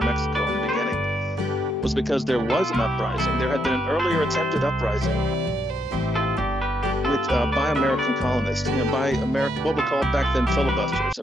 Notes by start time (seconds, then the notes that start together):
0.01 D2 G4 B4
0.35 B4 D5
0.46 D3 G3 B3 D4 G4 B4
0.69 B4 D5
0.92 G1 G2
1.37 D3 G3 B3 D4 G4 B4
1.82 D2 A2
2.28 B2 D4 G4 B4
2.50 F4 A4
2.73 C2 C3 E4 G4
3.18 E3 G3 C4 E4 G4 A4 C5
3.64 G1 G2 G4 B4
3.99 A4 C5
4.10 E3 G3 C4 E4 G4 C5
4.34 A4 C5
4.56 C2 C3
5.01 E3 G3 C4 E4 G4 C5 D5
5.47 B1 G2
5.69 C5
5.91 A1 E3 G3 C4 E4 G4 C5
6.15 F4 A4
6.37 G1 G2 D4 G4
6.61 G4 B4
6.83 D3 G3 B3 D4 G4 B4
7.05 B3 F4 G4 A4
7.28 D2 D3 G4 B4
7.52 B4 D5
7.74 D3 G3 B3 D4 G4 B4 E5
7.89 C#5
7.98 B4 D5
8.20 G1 G2
8.65 D3 G3 B3 D4 G4 B4
8.88 A4
9.11 D2 A2 B4
9.34 B4
9.56 B2 D4 G4 B4
9.79 F4 A4
10.02 C2 C3 E4 G4
10.22 F4 A4
10.47 E3 G3 C4 E4 G4 C5
10.69 G4 B4
10.92 G1 G2 G4 C5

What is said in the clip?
Mexico in the beginning, was because there was an uprising. There had been an earlier attempted uprising with uh, by American colonists, you know, by American what were called back then filibusters.